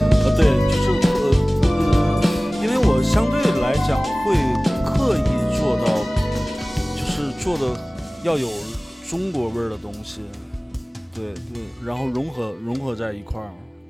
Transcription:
Already playing: tine electric piano G#3 A#3 C#4 F4 A#4, flugelhorn D#5
0.11 fingered electric bass G#1, kick, open hi-hat, tambourine
0.28 closed hi-hat
0.40 fingered electric bass G1, tine electric piano G3 B3 D4 F#4 B4, string section B4 B5, kick, closed hi-hat
0.44 flugelhorn C#5
0.72 flugelhorn B4, closed hi-hat, tambourine
1.02 flugelhorn B4, snare, closed hi-hat, tambourine
1.18 muted fingered electric bass stroke
1.32 fingered electric bass F#1, flugelhorn A4, kick, closed hi-hat, tambourine
1.48 closed hi-hat
1.61 fingered electric bass E1, tine electric piano G#3 D4 E4 F4 B4, string section D5 D6, kick, closed hi-hat, tambourine
1.65 flugelhorn F4
1.91 fingered electric bass G#1, tine electric piano E3 G#3 D4 F4 B4, kick, closed hi-hat, tambourine
2.22 snare, closed hi-hat, tambourine
2.52 string section F4 F5, open hi-hat, tambourine
2.60 string section G#4 G#5
2.67 string section A4 A5, closed hi-hat
2.76 string section B4 B5
2.82 fingered electric bass A1, tine electric piano A3 C4 D4 G4 C5, string section C5 C6, kick, closed hi-hat, tambourine
2.86 flugelhorn C5
3.13 flugelhorn D5, kick, closed hi-hat
3.43 snare, closed hi-hat, tambourine
3.60 muted fingered electric bass stroke
3.74 fingered electric bass G1, flugelhorn F#5, closed hi-hat, tambourine
3.89 flugelhorn G5, closed hi-hat
4.04 flugelhorn A5, closed hi-hat, tambourine
4.33 fingered electric bass G1, tine electric piano A3 C4 D4 G4 C5, kick, closed hi-hat, tambourine
4.64 flugelhorn E5, snare, closed hi-hat, tambourine
4.81 fingered electric bass F#1
4.94 fingered electric bass C2, kick, open hi-hat, tambourine
4.99 flugelhorn D#5
5.11 closed hi-hat
5.25 fingered electric bass B1, tine electric piano A3 B3 D#4 G4 B4, string section B4 B5, kick, closed hi-hat, tambourine
5.57 closed hi-hat
5.86 snare, closed hi-hat, tambourine
6.02 muted fingered electric bass stroke
6.16 fingered electric bass G1, kick, closed hi-hat, tambourine
6.32 closed hi-hat
6.47 closed hi-hat, tambourine
6.76 fingered electric bass F1, tine electric piano A3 D4 D#4 G4 B4, kick, closed hi-hat
6.80 tambourine
7.07 snare, closed hi-hat, tambourine
7.14 string section C4 C5
7.23 string section D4 D5
7.30 string section D#4 D#5
7.37 string section F4 F5, open hi-hat, tambourine
7.46 string section G4 G5
7.54 string section A4 A5
7.60 string section B4 B5
7.67 fingered electric bass E2, tine electric piano G3 D4 E4 F#4 B4, string section D5 C#6, flugelhorn E5, kick, closed hi-hat
7.98 flugelhorn E5, kick, closed hi-hat
8.29 snare, closed hi-hat, tambourine
8.44 muted fingered electric bass stroke
8.59 fingered electric bass D2, flugelhorn D5, snare, closed hi-hat, tambourine
8.74 closed hi-hat
8.89 closed hi-hat, tambourine
9.17 fingered electric bass D2, tine electric piano G3 D4 E4 F#4 B4, kick, closed hi-hat, tambourine
9.49 flugelhorn B4, snare, closed hi-hat, tambourine
9.65 fingered electric bass C#2
9.79 fingered electric bass F2, flugelhorn E5, kick, open hi-hat, tambourine
9.95 closed hi-hat
10.08 fingered electric bass E2, tine electric piano G3 D4 E4 F#4 A#4, kick, closed hi-hat
10.17 tine electric piano B4
10.40 closed hi-hat, tambourine
10.70 snare, closed hi-hat, tambourine
10.86 muted fingered electric bass stroke
11.00 fingered electric bass B1, clean electric guitar A3 F#4, kick, closed hi-hat, tambourine
11.30 clean electric guitar C#4 A4, kick, closed hi-hat, tambourine
11.46 clean electric guitar B3 G4
11.59 fingered electric bass A1, tine electric piano G3 D4 E4 B4 F#5, kick, closed hi-hat, tambourine
11.90 snare, closed hi-hat, tambourine
12.20 open hi-hat, tambourine
12.36 closed hi-hat

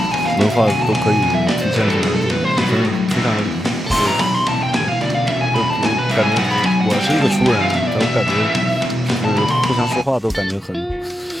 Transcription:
Already playing: distorted electric guitar E2 B2
0.00 lead electric guitar A5
0.12 fingered electric bass E1, distorted electric guitar E2 B2, lead electric guitar G#5, kick, crash
0.25 lead electric guitar F5, snare
0.40 fingered electric bass E1, distorted electric guitar E2 B2, lead electric guitar E5, snare, crash
0.54 lead electric guitar F5
0.67 fingered electric bass D2, distorted electric guitar E2 B2, lead electric guitar G#5, crash
0.82 lead electric guitar A5
0.93 fingered electric bass E1, distorted electric guitar E2 B2, lead electric guitar G#5, kick, crash
1.21 fingered electric bass E1, distorted electric guitar E2 B2, crash
1.35 lead electric guitar E5
1.47 fingered electric bass E1, distorted electric guitar E2 B2, lead electric guitar D5, snare, crash
1.62 lead electric guitar C5
1.74 fingered electric bass A1, distorted electric guitar E2 B2 E3, lead electric guitar B4, kick, crash
1.88 lead electric guitar A4
2.00 fingered electric bass B1, distorted electric guitar E2 B2, lead electric guitar G#4, kick, crash
2.15 lead electric guitar A4
2.30 fingered electric bass A1, distorted electric guitar E2 B2, lead electric guitar B4, kick, crash
2.44 lead electric guitar C5
2.57 fingered electric bass B1, distorted electric guitar B2 F#3 B3, lead electric guitar B4, snare, crash
2.70 lead electric guitar F#4
2.84 fingered electric bass A2, distorted electric guitar B2 F#3, crash
3.10 fingered electric bass E1, distorted electric guitar E2 B2 E3, kick, crash
3.37 fingered electric bass E1, distorted electric guitar E2 B2, crash
3.65 fingered electric bass E1, distorted electric guitar E2 B2, snare, crash
3.92 fingered electric bass A1, distorted electric guitar E2 B2 E3, lead electric guitar C6, crash
4.07 lead electric guitar A#5
4.19 fingered electric bass B1, distorted electric guitar E2 B2, lead electric guitar B5, kick, crash
4.35 lead electric guitar C6
4.47 fingered electric bass E1, distorted electric guitar E2 B2, lead electric guitar A5, kick, crash
4.63 lead electric guitar G5
4.73 fingered electric bass E1, distorted electric guitar E2 B2, lead electric guitar G#5, snare, crash
4.88 lead electric guitar F5
5.01 fingered electric bass D2, distorted electric guitar E2 B2, lead electric guitar D5, crash
5.14 lead electric guitar F5
5.26 fingered electric bass E1, distorted electric guitar E2 B2, lead electric guitar E5, kick, crash
5.41 lead electric guitar G#5
5.54 fingered electric bass E1, distorted electric guitar E2 B2, lead electric guitar B5, crash
5.70 lead electric guitar A5
5.81 fingered electric bass E1, distorted electric guitar E2 B2, snare, crash
5.85 lead electric guitar G#5
5.98 lead electric guitar B4
6.08 fingered electric bass C2, distorted electric guitar E2 B2 E3, lead electric guitar E5, crash
6.23 lead electric guitar G#5
6.36 fingered electric bass B1, distorted electric guitar B2 F#3 B3, lead electric guitar F#5, kick, crash
6.51 lead electric guitar B5
6.63 fingered electric bass B1, distorted electric guitar B2 F#3, lead electric guitar G#5, kick, crash
6.81 lead electric guitar F#5
6.91 fingered electric bass C2, distorted electric guitar C3 G3 C4, lead electric guitar G5, snare, crash
7.07 lead electric guitar F5
7.18 fingered electric bass D2, distorted electric guitar C3 G3, lead electric guitar A5, crash
7.32 lead electric guitar G5
7.45 fingered electric bass E1, distorted electric guitar E2 B2 E3, lead electric guitar G#5, kick, crash
7.61 lead electric guitar F5
7.73 fingered electric bass E1, distorted electric guitar E2 B2, lead electric guitar E5, crash
7.87 lead electric guitar D5
7.99 fingered electric bass E1, distorted electric guitar E2 B2, lead electric guitar E5, snare, crash
8.27 fingered electric bass A1, distorted electric guitar E2 B2 E3, crash
8.55 fingered electric bass B1, distorted electric guitar E2 B2, kick, crash
8.82 fingered electric bass E1, distorted electric guitar E2 B2, kick, crash
9.09 fingered electric bass E1, distorted electric guitar E2 B2, snare, crash
9.25 lead electric guitar A5
9.35 fingered electric bass D2, distorted electric guitar E2 B2, lead electric guitar B5, crash
9.51 lead electric guitar C6
9.63 fingered electric bass E1, distorted electric guitar E2 B2, lead electric guitar B5, kick, crash
9.79 lead electric guitar A5
9.90 fingered electric bass E1, distorted electric guitar E2 B2, lead electric guitar G#5, crash

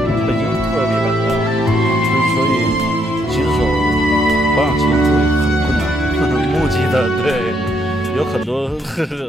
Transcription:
0.06 grand piano A1 A2, double bass section A1, timpani A2, viola section A3 C4, french horn section C4 E4, violin section E4 E5, cello section E4, oboe E5, clarinet E5
0.47 cello section F#4
0.87 grand piano A3 A4 C5, cello section G4
1.46 violin section A5, oboe A5, clarinet A5
1.67 grand piano A1 A2, cello section F#4, oboe C6, violin section C6, clarinet C6
2.07 cello section E4
2.47 grand piano A3 A4 C5, cello section D4
2.88 cello section E4
3.27 double bass section D2, grand piano D2 D3, french horn section A3 F#4, viola section A3 D4, cello section F#4, violin section F#4 B5, oboe B5, clarinet B5
3.70 cello section D4
4.10 grand piano A3 F#4 D5
4.92 grand piano D2 D3, violin section F#5, oboe F#5, clarinet F#5
5.75 grand piano A3 F#4 D5, cello section E4
6.17 cello section F#4
6.35 oboe G5, violin section G5, clarinet G5
6.56 grand piano F#1 F#2, double bass section F#2, viola section A3 C#4, french horn section A3 F#4, violin section F#4 F#5, oboe F#5, clarinet F#5
7.36 grand piano A3 F#4 C#5, viola section A3 C#4, french horn section A3 F#4, violin section F#4 C#5, oboe C#5, clarinet C#5
8.18 grand piano F#1 F#2, viola section A3 C#4, french horn section A3 F#4, violin section F#4 C#5, cello section A4, oboe C#5, clarinet C#5

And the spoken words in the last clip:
北京特别干燥，就是所以吉他手保养琴会很困难。木吉他对，有很多